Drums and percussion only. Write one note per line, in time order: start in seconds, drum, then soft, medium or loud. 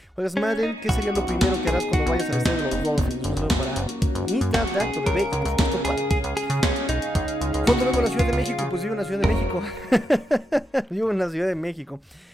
0.89 kick loud
0.89 closed hi-hat medium
1.02 closed hi-hat medium
1.15 closed hi-hat medium
1.28 closed hi-hat soft
1.41 kick loud
1.41 snare loud
1.41 closed hi-hat medium
1.54 closed hi-hat medium
1.67 closed hi-hat medium
1.80 closed hi-hat medium
1.93 kick loud
1.93 closed hi-hat medium
2.07 closed hi-hat soft
2.20 closed hi-hat medium
2.33 closed hi-hat medium
2.46 kick loud
2.46 snare loud
2.46 closed hi-hat medium
2.59 closed hi-hat soft
2.71 closed hi-hat medium
2.85 closed hi-hat medium
2.98 kick loud
2.98 closed hi-hat medium
3.11 closed hi-hat medium
3.24 closed hi-hat medium
3.37 closed hi-hat medium
3.50 kick loud
3.50 snare loud
3.50 closed hi-hat medium
3.63 closed hi-hat medium
3.76 closed hi-hat medium
3.89 closed hi-hat medium
4.02 kick loud
4.02 closed hi-hat medium
4.15 closed hi-hat medium
4.28 closed hi-hat medium
4.41 closed hi-hat medium
4.54 kick loud
4.54 snare loud
4.54 closed hi-hat medium
4.67 closed hi-hat soft
4.80 closed hi-hat medium
4.94 closed hi-hat medium
5.06 kick loud
5.06 closed hi-hat medium
5.19 closed hi-hat medium
5.33 closed hi-hat medium
5.45 closed hi-hat soft
5.58 kick loud
5.58 snare loud
5.58 closed hi-hat medium
5.72 closed hi-hat medium
5.85 closed hi-hat medium
5.98 closed hi-hat medium
6.11 kick loud
6.11 closed hi-hat medium
6.24 closed hi-hat soft
6.37 closed hi-hat medium
6.50 closed hi-hat medium
6.63 kick loud
6.63 snare loud
6.63 closed hi-hat medium
6.76 closed hi-hat soft
6.89 closed hi-hat medium
7.02 closed hi-hat medium
7.15 kick loud
7.15 closed hi-hat medium
7.28 closed hi-hat medium
7.41 closed hi-hat medium
7.54 closed hi-hat medium
7.67 kick loud
7.67 snare loud
7.67 closed hi-hat medium
7.80 closed hi-hat medium
7.93 closed hi-hat medium
8.06 closed hi-hat medium
8.19 kick loud
8.19 closed hi-hat medium
8.33 closed hi-hat soft
8.46 closed hi-hat medium
8.59 closed hi-hat medium
9.24 kick medium
9.24 floor tom medium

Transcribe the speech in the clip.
¿Juegas Madden? ¿Qué sería lo primero que harás cuando vayas al estadio de los Dolphins? Un saludo para Nita, Dacto, Bebé y por supuesto para ti. ¿Cuándo vengo a la Ciudad de México? Pues vivo en la Ciudad de México. vivo en la Ciudad de México.